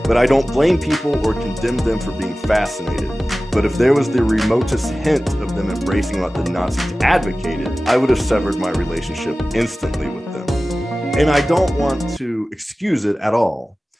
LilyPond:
<<
  \new Staff \with { instrumentName = "Flute" } { \time 4/4 \key bes \minor \tempo 4 = 138 r1 | r1 | r1 | r1 |
r1 | r1 | f''2. des''8 f''8 | }
  \new Staff \with { instrumentName = "String section" } { \time 4/4 \key bes \minor << { <bes' bes''>1~ | <bes' bes''>1~ | <bes' bes''>1~ | <bes' bes''>1 |
<bes' bes''>1~ | <bes' bes''>1 | <bes' bes''>1 | } \\ { <ges' ees''>1~ | <ges' ees''>1 | <f' des''>1~ | <f' des''>1 |
<ees' ees''>1~ | <ees' ees''>1 | <f' des''>1 | } >> }
  \new Staff \with { instrumentName = "Nylon-string guitar" } { \time 4/4 \key bes \minor r1 | r1 | <f f'>4~ <f f'>16 <des' des''>8 <ees' ees''>16 r8 <f f'>8 <ees' ees''>4 | <f f'>4~ <f f'>16 <des' des''>8 <ees' ees''>16 r8 <f f'>8 <f f'>4 |
<ges ges'>4~ <ges ges'>16 <des' des''>8 <ees' ees''>16 r8 <f f'>8 <ees' ees''>4 | <f f'>4~ <f f'>16 <ees' ees''>8 <f f'>16 r8 <ges ges'>8 <ges ges'>4 | <f f'>4~ <f f'>16 <des' des''>8 <ees' ees''>16 r8 <f f'>8 <ees' ees''>4 | }
  \new Staff \with { instrumentName = "Synth pluck" } { \time 4/4 \key bes \minor ees8 ges8 bes8 ees'8 ees''8 ees'8 bes8 ges8 | ees8 ges8 bes8 ees'8 ees''8 ees'8 bes8 ges8 | des8 f8 bes8 des'8 des''8 des'8 bes8 f8 | des8 f8 bes8 des'8 des''8 des'8 bes8 f8 |
ees8 ges8 bes8 ees'8 ees''8 ees'8 bes4 | ees4 bes8 ees'8 ees''8 ees'8 bes8 ges8 | des8 f8 bes8 des'8 des''8 des'8 bes8 f8 | }
  \new Staff \with { instrumentName = "808-style bass" } { \clef bass \time 4/4 \key bes \minor ees,,4. ees,8 r8 ees,,4 des,,8 | ees,,8. ees,16 r8 ees,,8 r8 ees,,8 ees,,16 ees,,8 des,,16 | bes,,8. bes,8. bes,,8. des16 bes,,16 bes,,4~ bes,,16 | bes,,4. bes,,4 bes,8 bes,,16 bes,,8 bes,16 |
ees,,4. ees,8 r8 ees,,16 bes,,8. r8 | ees,,8. ees,16 r8 ees,,8 r8 ees,,16 ees,,16 r4 | bes,,8. bes,8. bes,,8. des16 bes,,16 bes,,4~ bes,,16 | }
  \new DrumStaff \with { instrumentName = "Drums" } \drummode { \time 4/4 <hh bd>8 hh8 hh8 bd16 hh16 hc8 bd16 <hh bd>16 r8 hh16 hh16 | <hh bd>8 hh8 hh8 bd16 hh16 hh8 bd16 <hh bd ss>16 r16 bd16 <hc hh>8 | <hh bd>8 hh8 hh8 bd16 hh16 hc8 bd16 <hh bd>16 r8 hh16 hh16 | <hh bd>8 hh8 hh32 hh32 hh32 hh32 bd16 hh16 hh8 bd16 <hh ss>16 r16 bd16 <hc hh>8 |
<hh bd>8 hh8 hh8 bd16 hh16 hc8 bd16 <hh bd>16 r8 hh16 hh16 | <hh bd>8 hh8 hh8 bd16 hh16 hh8 bd16 <hh bd ss>16 r4 | <cymc hh bd>8 hh8 r8 <hh bd>8 hc8 <hh bd>16 <hh bd>16 r16 hh16 hh8 | }
>>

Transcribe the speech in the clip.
But I don't blame people or condemn them for being fascinated. But if there was the remotest hint of them embracing what the Nazis advocated, I would have severed my relationship instantly with them. And I don't want to excuse it at all,